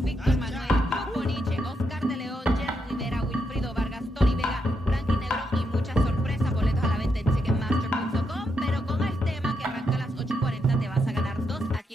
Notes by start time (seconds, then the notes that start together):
0.04 taiko, taiko high
0.17 taiko high
0.26 taiko, taiko low-mid, taiko mid, taiko high
0.39 taiko high
0.49 taiko high
0.60 taiko high
0.70 taiko rim, taiko, taiko high, high woodblock
0.83 taiko high
0.92 taiko rim, taiko high
1.05 taiko high
1.14 taiko high, high woodblock
1.25 taiko low-mid, taiko high
1.36 taiko high, high woodblock
1.47 taiko low-mid
1.58 taiko high, high woodblock
1.80 taiko low-mid, taiko high
1.92 taiko high
2.03 taiko high, high woodblock
2.14 taiko high
2.25 taiko high
2.35 taiko high
2.46 taiko rim, taiko, taiko high, high woodblock
2.58 taiko high
2.68 taiko rim, taiko high
2.80 taiko high
2.90 taiko high, high woodblock
3.01 taiko mid
3.12 taiko, taiko high, high woodblock
3.22 taiko mid, taiko high
3.34 taiko high, high woodblock
3.55 taiko, taiko mid, taiko high
3.68 taiko high
3.78 taiko, taiko high, high woodblock
3.90 taiko high
4.00 taiko high
4.12 taiko high
4.21 taiko, taiko low-mid, taiko high, high woodblock
4.33 taiko high
4.44 taiko rim, taiko high
4.55 taiko high
4.65 taiko low-mid, taiko high, high woodblock
4.77 taiko high
4.86 taiko, taiko low-mid, taiko high, high woodblock
5.08 taiko, taiko low-mid, taiko high, high woodblock
5.31 taiko rim, taiko high
5.42 taiko high
5.52 taiko low-mid, taiko high, high woodblock
5.74 taiko low-mid, taiko high
5.86 taiko high
5.96 taiko, taiko low-mid, taiko mid, taiko high, high woodblock
6.07 taiko low-mid, taiko mid
6.18 taiko low-mid, taiko mid, taiko high
6.29 taiko low-mid, taiko mid
6.40 taiko low-mid, taiko mid, taiko high, high woodblock
6.51 taiko low-mid, taiko mid
6.61 taiko, taiko low-mid, taiko mid, taiko high, high woodblock
6.73 taiko low-mid, taiko mid
6.83 taiko low-mid, taiko mid, taiko high, high woodblock
6.94 taiko high
7.04 taiko, taiko high
7.16 taiko high
7.26 taiko, taiko low-mid, taiko mid, taiko high, high woodblock
7.37 taiko high
7.48 taiko low-mid, taiko mid, taiko high
7.70 taiko low-mid, taiko high, high woodblock
7.91 taiko rim, taiko high
8.02 taiko high
8.13 taiko low-mid, taiko high, high woodblock
8.35 taiko high
8.46 taiko low-mid, taiko high
8.57 taiko high, high woodblock
8.68 taiko low-mid
8.78 taiko high
8.90 taiko low-mid, taiko high
9.00 taiko low-mid, taiko high, high woodblock
9.21 taiko low-mid
9.44 taiko mid, taiko high, high woodblock
9.65 taiko rim, taiko high
9.77 taiko high
9.87 taiko mid, taiko high, high woodblock
10.09 taiko high
10.20 taiko mid, taiko high
10.30 taiko high, high woodblock
10.42 taiko mid
10.52 taiko high
10.64 taiko mid, taiko high
10.74 taiko mid, taiko high, high woodblock
10.96 taiko mid
11.07 taiko high
11.17 taiko low-mid, taiko high, high woodblock
11.39 taiko low-mid, taiko high
11.49 taiko low-mid, taiko high
11.60 taiko high, high woodblock
11.70 taiko low-mid